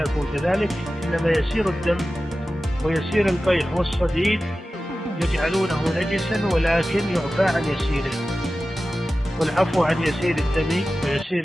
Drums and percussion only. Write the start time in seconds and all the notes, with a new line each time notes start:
0.06 kick, closed hi-hat
0.22 closed hi-hat
0.38 closed hi-hat
0.54 closed hi-hat
0.70 snare, closed hi-hat
0.86 closed hi-hat
1.02 closed hi-hat
1.19 closed hi-hat
1.35 kick, closed hi-hat
1.51 closed hi-hat
1.67 closed hi-hat
1.83 closed hi-hat
1.99 snare, closed hi-hat
2.15 closed hi-hat
2.31 closed hi-hat
2.48 closed hi-hat
2.64 kick, closed hi-hat
2.80 closed hi-hat
2.96 closed hi-hat
3.12 closed hi-hat
3.28 snare, closed hi-hat
3.44 closed hi-hat, mid tom
3.60 closed hi-hat
3.77 kick, closed hi-hat
3.93 kick, closed hi-hat
4.09 closed hi-hat
4.25 closed hi-hat
4.41 closed hi-hat
4.73 high tom
4.89 mid tom
5.05 mid tom
5.22 kick, closed hi-hat, crash, tambourine
5.38 closed hi-hat
5.54 open hi-hat, tambourine
5.70 closed hi-hat, tambourine
5.86 snare, closed hi-hat, tambourine
6.02 closed hi-hat
6.18 open hi-hat, tambourine
6.35 closed hi-hat, tambourine
6.51 kick, closed hi-hat, tambourine
6.67 closed hi-hat
6.83 open hi-hat, tambourine
6.99 closed hi-hat, tambourine
7.15 snare, closed hi-hat, tambourine
7.32 closed hi-hat
7.48 open hi-hat, tambourine
7.64 closed hi-hat, tambourine
7.80 kick, closed hi-hat, tambourine
7.96 closed hi-hat
8.12 open hi-hat, tambourine
8.28 closed hi-hat, tambourine
8.44 snare, closed hi-hat, tambourine
8.60 closed hi-hat, mid tom
8.77 open hi-hat, tambourine
8.93 closed hi-hat, tambourine
9.09 kick, closed hi-hat, tambourine
9.25 snare, closed hi-hat
9.41 open hi-hat, tambourine
9.57 closed hi-hat, tambourine
9.73 snare, closed hi-hat, tambourine
9.90 closed hi-hat
10.06 open hi-hat, tambourine
10.22 closed hi-hat, tambourine
10.38 kick, closed hi-hat, tambourine
10.54 closed hi-hat
10.70 open hi-hat, tambourine
10.86 closed hi-hat, tambourine
11.03 snare, closed hi-hat, tambourine
11.19 closed hi-hat